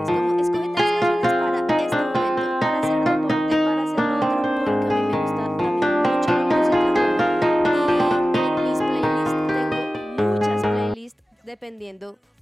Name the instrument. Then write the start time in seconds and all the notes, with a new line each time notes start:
kora
Already playing: G#2 D#3 A#3 G#4 C5
0.08 F3
0.54 D5
0.77 F4 G#4
1.02 F4
1.23 C4 F4
1.69 D#4 G#4
1.92 C4 D4
2.14 C4 F4
2.37 C4
2.62 D#4
2.83 D#3
3.06 F4
3.30 D#4
3.52 D#4
3.97 A#3 D4
4.22 C4
4.44 C5
4.66 G#2
4.90 G#4
5.13 D#3
5.59 F3
5.82 D4 G4
6.05 C4 A#4
6.28 F3 D4 F4
6.50 D#4 G4
6.72 F4 G#4
6.96 G#4 C5
7.19 F4 A#4
7.42 F3 D#4
7.65 D4 F4
7.88 F3 G4
8.00 C4
8.11 D4
8.34 D#3 D#4
8.57 F4
8.80 G#4
9.03 D#3 D#4
9.26 F4
9.49 G4
9.72 D#5
9.95 D5
10.18 G#2
10.41 G#4
10.63 G#2 A#4